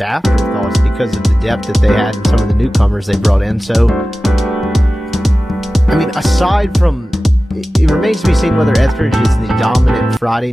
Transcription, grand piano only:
0.24 A3 C4 E4 G4 B4
1.88 A3 C4 E4 G4 B4
2.25 A3 D4 E4 F#4 C5
3.88 A3 D4 E4 F#4 C5
4.24 A3 D4 F#4 G4 B4
5.88 A3 D4 F#4 G4 B4
6.24 C4 D4 E4 G4 B4
7.88 C4 D4 E4 G4 B4
8.24 A3 C4 E4 G4 B4
9.88 A3 C4 E4 G4 B4

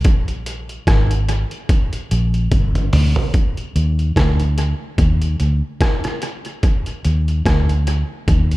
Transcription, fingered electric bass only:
0.05 A#1
0.88 G#1
2.12 A#1
2.52 G1
2.93 D2
3.76 D#2
4.17 D2
4.99 D#2
5.40 D2
7.05 D#2
7.46 D2
8.28 D#2

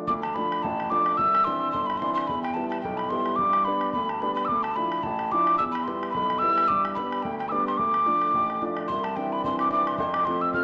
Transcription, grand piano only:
0.10 D2
0.37 F3 A3 D4
0.64 A1
0.91 F3 A3 D4
1.20 C2
1.46 E3 C4 D4
1.74 G1
2.02 E3 C4 D4
2.29 E2
2.56 G3 B3 E4
2.85 B1
3.11 G3 B3 E4
3.40 G2
3.67 G3 B3 D4
3.96 D2
4.22 G3 B3 D4
4.51 D2
4.77 F3 D4 E4
5.05 A1
5.33 F3 D4 E4
5.59 E2
5.87 G3 B3 E4
6.16 B1
6.42 G3 B3 E4
6.71 G2
6.98 G3 B3 D4
7.25 D2
7.52 G3 B3 D4
7.79 D2
8.06 F3 A3 D4
8.34 A1
8.62 F3 A3 D4
8.91 C2
9.16 E3 C4 D4
9.45 E3 C4 D4
9.72 E3 C4 D4
10.00 F2
10.28 F3 A3 C4
10.55 F3 A3 C4

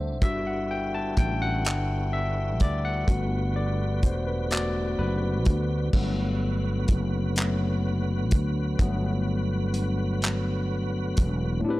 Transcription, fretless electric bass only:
Already playing: D2
0.22 G1
1.18 A1
1.66 G1
2.61 D2
3.09 G1
4.03 E1
4.99 F#1
5.47 D2
5.94 G1
6.89 F#1
8.33 D2
8.80 G1
11.18 E1

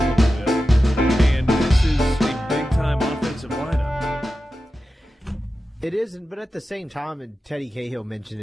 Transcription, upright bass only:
Already playing: F1
0.69 C2
0.98 A#1
1.20 E1
1.71 F1
2.22 A1
2.72 C2
3.22 E1
3.73 F1
4.23 A1
4.74 C2
5.03 D2
5.25 E1

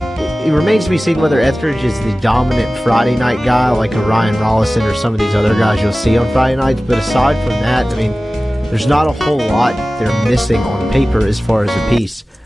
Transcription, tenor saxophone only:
0.01 F4
0.18 D#4
0.60 D#4
0.88 C4
1.06 C4
1.18 A#3
1.34 A#3
1.64 G3
2.34 F4
2.51 D#4
2.92 D#4
3.20 C4
3.37 D4
3.49 D#4
3.65 G#3
3.84 B3
3.94 C4
4.62 B3
4.80 C#4
5.19 G#4
5.49 F#4
5.77 D#4
5.94 E4
6.06 D#4
6.92 E4
7.10 D#4
7.50 D#4
7.66 C#4
7.78 A#3
7.96 G#3
9.21 F#4
9.39 D#4
9.50 F4
9.78 F4
10.09 C#4
10.25 B3
10.37 A#3
10.54 A#3
11.68 C#4

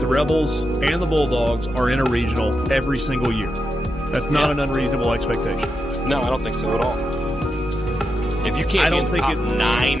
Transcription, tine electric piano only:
Already playing: B3 D#4
0.00 F#4 B4
0.24 B3 D#4
0.29 F#4 A#4
2.34 B3 D#4 F#4 B4
2.61 C#4 F4
2.67 G4 A#4
4.71 C#4 F4 G4 C#5
5.00 C#4 F4
5.05 G4 A#4
6.64 C#4 F4
6.70 G4 C#5
7.37 B3 D#4
7.43 F#4 A#4
9.47 B3 D#4 F#4 B4
9.75 B3 D#4
9.80 F#4 A#4

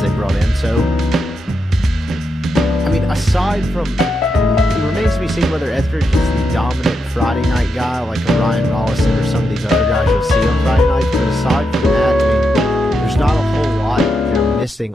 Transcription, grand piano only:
Already playing: F#3 A3 D#4 D#5
0.76 E3 F#3 B3 D#4
2.55 F3 B3 D4
3.99 F#5
4.22 E5
4.34 G#3 A3 E4 D#5
4.57 E5
5.04 C#5
6.13 E3 F#3 B3 D#4
7.20 F#3 B3 D#4 E4
8.27 E3 A#3 D4
8.99 D#3 A3 C#4
9.71 D#5
9.94 C#5
10.07 B4
10.31 C#5
10.42 D#3 A3 C#4
10.79 B4
11.13 F#3 A3 D#4
11.83 G#3 B3 D#4 E4 F#4
12.54 G#3 B3 E4 F#4 D#5
13.97 G#3 B3 C#4 D4 F4
14.33 G#3 B3 C#4 D4 G#4

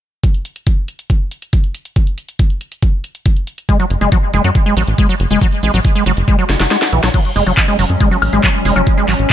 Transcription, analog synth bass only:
3.90 F#1
4.01 F#1
4.34 F#1
4.44 F#2
4.77 A1
4.88 A1
5.20 F#1
5.31 F#1
5.63 A1
5.74 A1
6.06 F#1
6.17 F#1
6.49 F#1
6.60 F#1
6.93 B1
7.03 B1
7.36 F#1
7.47 F#1
7.79 F#1
7.90 F#2
8.22 A1
8.33 A1
8.65 F#1
8.76 F#1
9.08 A1
9.19 A1

